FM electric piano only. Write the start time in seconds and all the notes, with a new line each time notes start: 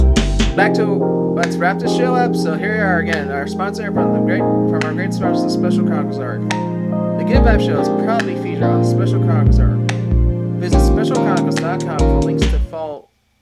Already playing: G3 A#3 E4 G4 E5
0.57 F3 C4 D#4 G4 G#4
1.00 F3 C4 D#4 G4 A#4
1.84 F3 C4 D#4 G4 G#4
3.95 A#2 A#3 C4 D#4 G#4
4.37 A#2 A#3 C4 D#4 G#4
5.22 A#2 A#3 C4 D#4 F4
6.50 A#5
6.92 D#5
7.33 A#2 A#3 C4 D4 G#4
7.76 A#2 A#3 C4 D4 G4
8.60 A#2 A#3 C4 D4 F4
10.71 D#3 A#3 C#4 F4 G4
11.14 D#3 A#3 C#4 F4 A#4
11.98 D#3 A#3 C#4 F4 A#4